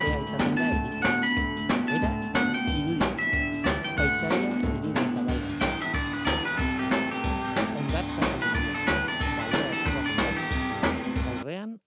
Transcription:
Already playing: B5
0.05 D3 A3, kick, closed hi-hat
0.26 A2 D3 A3, closed hi-hat
0.37 F#2 D3 A3 B3 D4 F#4, snare, closed hi-hat
0.57 D3 B3 D4 F#4 A5, closed hi-hat
0.69 A2 D3 A3, kick, closed hi-hat
0.91 D2 D3 A3, closed hi-hat
1.02 A2 D3 A3 B3 D4 F#4 F#5, snare, closed hi-hat
1.23 D3 B3 D4 F#4 B5, muted upright bass stroke, closed hi-hat
1.36 D3 A3, kick, closed hi-hat
1.56 D2 D3 A3, closed hi-hat
1.69 F#2 D3 A3 B3 D4 F#4, snare, closed hi-hat
1.88 A2 D3 B3 D4 F#4 A5, closed hi-hat
2.01 A2 D3 A3, kick, closed hi-hat
2.21 D3 A3, muted upright bass stroke, closed hi-hat
2.33 F#1 D3 A3 B3 D4 F#4 F#5, snare, closed hi-hat
2.54 D3 B3 D4 F#4 G5, muted upright bass stroke, closed hi-hat
2.66 G2 D3, kick, closed hi-hat
2.86 D2 G2 D3, closed hi-hat
2.99 B1 G2 D3 E3 G3 B3 G4, snare, closed hi-hat
3.19 G2 E3 B3 G4 E5, closed hi-hat
3.32 G1 G2 D3, kick, closed hi-hat
3.51 G1 G2 D3, closed hi-hat
3.64 D2 G2 D3 E3 G3 B3 G4 D5, snare, closed hi-hat
3.84 G2 E3 G5, closed hi-hat
3.97 D3 A3 F#5, kick, closed hi-hat
4.17 D2 D3 A3, closed hi-hat
4.29 D3 A3 B3 D4 F#4, snare, closed hi-hat
4.50 A2 D3 B3 D4 F#4, closed hi-hat
4.62 A2 B2 D3 A3, kick, closed hi-hat
4.82 D3 A3, muted upright bass stroke, closed hi-hat
4.94 A2 C3 D3 B3, snare, closed hi-hat
5.14 D3 B3, muted upright bass stroke, closed hi-hat
5.28 G2 D3, kick, crash
5.47 D2 G2 D3, ride
5.60 B1 G2 D3 E3 G3 B3 G4 G5, snare, ride
5.80 G2 E3 B3 G4 E5, muted upright bass stroke, ride
5.92 G2 D3 D5, kick, ride
6.13 G1 G2 D3 B4, ride
6.25 D2 G2 D3 E3 G3 B3 G4 D5, snare, ride
6.44 G2 E3 B3 G4 B4, ride
6.57 C3 G3 A4, kick, ride
6.78 C3 G3 G4, ride
6.89 E2 C3 E3 G3 A3 C4 E4 A4, snare, ride
7.10 C3 A3 C4 E4 G4, ride
7.23 G2 B2 C3 G3, kick, ride
7.44 C3 G3, ride
7.56 F#1 A2 C3 A3, snare, ride
7.76 C3 A3, muted upright bass stroke, ride
7.88 G2 D3, kick, ride
8.08 D2 G2 D3, ride
8.20 B1 G2 D3 E3 G3 B3 G4, snare, ride
8.39 G2 E3 B3 G4 B4, muted upright bass stroke, ride
8.53 G2 D3 D5, kick, ride
8.74 G1 G2 D3 A4, ride
8.86 D2 G2 D3 E3 G3 B3 G4 B4, snare, ride
9.07 G2 E3 B3 G4 D5, muted upright bass stroke, ride
9.18 G1 G2 D3 A4, kick, ride
9.39 G1 G2 D3 B4, ride
9.51 B1 G2 D3 E3 G3 B3 G4 D5, snare, ride
9.72 D2 G2 E3 B3 G4 A4, ride
9.84 D2 G2 D3 B4, kick, ride
10.04 G2 D3 D5, ride
10.17 B1 G2 D3 E3 G3 B3 G4 A4, snare, ride
10.37 G2 E3 B3 G4, muted upright bass stroke, ride
10.50 C3 G3, kick, ride
10.70 G2 C3 G3, ride
10.82 E2 C3 E3 G3 A3 C4 E4, snare, ride
11.03 C3 A3 C4 E4, muted upright bass stroke, ride
11.15 G2 C3 G3, kick, ride
11.36 C2 C3 G3, ride

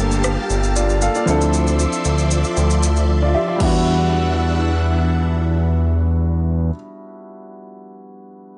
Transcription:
Already playing: G3 A#3 D4 F4 G4 A4 F5 A5
0.00 G1
0.11 shaker
0.24 cross-stick, shaker
0.50 G1, shaker
0.63 shaker
0.76 F4 D5, shaker
0.89 shaker
1.02 A4 F5, shaker
1.15 F4 D5, shaker
1.26 D2 F3 C4 D4 E4 D5 E5 C6, shaker
1.30 A4
1.41 shaker
1.53 shaker
1.67 shaker
1.79 shaker
1.93 shaker
2.05 D2, shaker
2.18 shaker
2.31 shaker
2.44 shaker
2.57 D2, shaker
2.70 shaker
2.83 shaker
2.96 shaker
3.22 F4 D5
3.35 G4 E5
3.48 F4 D5
3.56 G3 B3
3.60 E2 E3 D4 E4 E5 F#5, kick, crash
3.65 F#4

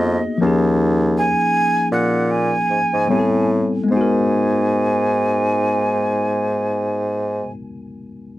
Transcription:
Already playing: F2 A#3 B3 D#4 F#4 G#4 D#5
0.38 D#2 F3 A#3
0.42 C#4 D#4
0.47 G#4
1.17 G#5
1.92 A#2 F#5
2.30 G#5
2.70 G#2
2.93 G#2
3.08 A2 G3 B3 C4 E4
3.13 G4
3.19 A4
3.84 G#3
3.88 G#2 B3
3.92 D#4 G#5
3.97 F#4
4.01 A#4

